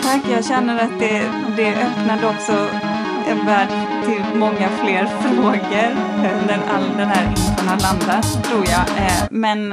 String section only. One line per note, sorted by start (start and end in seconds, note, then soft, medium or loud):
0.00 1.66 B3 medium
0.00 0.84 F#4 loud
0.00 0.24 F#5 medium
0.00 1.11 C#6 medium
0.24 9.28 G#3 medium
0.47 3.97 D#5 medium
0.55 9.28 D#4 medium
0.85 4.61 G#5 medium
3.84 7.15 C#5 medium
4.48 7.92 F#5 medium
7.87 9.28 D#5 medium
8.67 9.28 G#5 medium